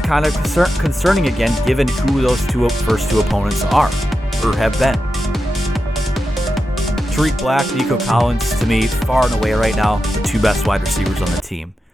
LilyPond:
<<
  \new Staff \with { instrumentName = "Supersaw synth" } { \time 4/4 \key c \minor \tempo 4 = 147 r1 | r1 | r1 | r1 |
r1 | d''16 g'16 g'16 d''16 g'16 g'16 g'16 bes'16 g'16 g'16 d''16 g'16 g'16 bes'16 g'16 g'16 | bes'16 d'16 d'16 bes'16 d'16 d'16 d'16 g'16 d'16 d'16 bes'16 d'16 d'16 g'16 d'16 d'16 | }
  \new Staff \with { instrumentName = "Synth texture" } { \time 4/4 \key c \minor <g d'>1 | f'1~ | f'1~ | f'1~ |
f'1 | <g d'>1~ | <g d'>1 | }
  \new Staff \with { instrumentName = "Synth arpeggio sound" } { \clef bass \time 4/4 \key c \minor g16 r16 g'16 aes16 f16 aes16 r8 g16 g16 d'16 g16 r16 g16 d'16 g16 | r8 g'16 aes16 f16 aes16 r8 g16 g16 g16 r16 f16 aes16 f16 aes16 | g16 r16 g'16 aes16 f16 aes16 r8 g16 g16 g16 r16 f16 aes16 f16 aes16 | g16 r16 g'16 aes16 f16 aes16 r8 g16 g16 g16 r16 f16 aes16 f16 aes16 |
g16 r16 g'16 aes16 f16 aes16 r8 g16 g16 f16 r16 d'16 g16 g16 g'16 | g16 r16 g'16 aes16 bes16 aes16 r8 g16 g16 g16 r16 f16 aes16 f16 aes16 | g16 r16 g'16 aes16 bes16 aes16 r8 g16 g16 g16 r16 f16 aes16 f16 aes16 | }
  \new Staff \with { instrumentName = "Analog synth bass" } { \clef bass \time 4/4 \key c \minor r16 g,,16 aes,,16 g,,16 r16 g,,16 g,,16 g,,16 r16 g,,16 g,,16 g,,16 r16 g,,16 g,,16 g,,16 | r16 g,,16 g,,16 g,,16 r16 g,,16 g,,16 g,,16 r16 g,,16 g,,16 g,,16 r16 g,,16 g,,16 g,,16 | r16 g,,16 aes,,16 g,,16 r16 g,,16 g,,16 g,,16 r16 g,,16 g,,16 g,,16 r16 g,,16 g,,16 g,,16 | r16 g,,16 g,,16 g,,16 r16 g,,16 g,,16 g,,16 r16 g,,16 g,,16 g,,16 r16 g,,16 g,,16 g,,16 |
r16 g,,16 aes,,16 g,,16 r16 g,,16 g,,16 g,,16 r2 | r16 g,,16 g,,16 g,,16 r16 g,,16 g,,16 g,,16 r16 g,,16 g,,16 g,,16 r16 g,,16 g,,16 g,,16 | r16 g,,16 aes,,16 g,,16 r16 g,,16 g,,16 g,,16 r16 g,,16 g,,16 g,,16 r16 g,,16 g,,16 g,,16 | }
  \new DrumStaff \with { instrumentName = "Drums" } \drummode { \time 4/4 <hh bd>8 hho16 hh16 <hh bd sn>16 hho16 hho16 hh16 <hh bd>8 hho16 <hh sn>16 <hh bd sn>8 hho16 hh16 | <hh bd>8 hho16 hh16 <hh bd sn>8 hho16 hh16 <hh bd>8 hho16 hh16 <hh bd sn>8 hho16 hh16 | <hh bd>8 hho16 hh16 <hh bd sn>16 hho16 hho16 hh16 <hh bd>8 hho16 <hh sn>16 <hh bd sn>8 hho16 hh16 | <hh bd>8 hho16 hh16 <hh bd sn>8 hho16 hh16 <hh bd>8 hho16 hh16 <hh bd sn>8 hho16 hh16 |
<hh bd>8 hho16 hh16 <hh bd sn>16 hho16 hho16 hh16 hh8 hho16 <hh sn>16 <hh sn>16 tommh16 hho16 <hh toml>16 | <hh bd>8 hho16 hh16 <hh bd sn>8 hho16 hh16 <hh bd>8 hho16 hh16 <hh bd sn>8 hho16 hh16 | <hh bd>8 hho16 hh16 <hh bd sn>16 hho16 hho16 hh16 <hh bd>8 hho16 <hh sn>16 <hh bd sn>8 hho16 hh16 | }
>>